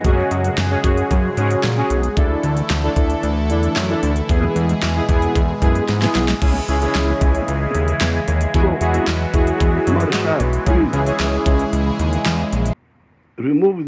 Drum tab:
CC |----------------|----------------|----------------|x---------------|
HH |x-xxx-xxx-xxx-xx|x-xxx-xxx-xxx-xx|x-xxx-xxx-xxx-xx|x-xxx-xxx-xxx-xx|
CP |----------------|----x-------x---|----x-----------|----x-------x---|
SD |----o-------o---|----o-------o---|----o-------oooo|----o-------o---|
BD |o-----o-o-------|o-----o---------|o-----o-o-o-----|o-----o---------|

CC |----------------|----------------|
HH |x-xxx-xxx-xxx-xx|x-xxx-xxx-xxx-xx|
CP |----x-------x---|----x-------x---|
SD |----o-------o---|----o-------o---|
BD |o-----o-o-------|o-----o---------|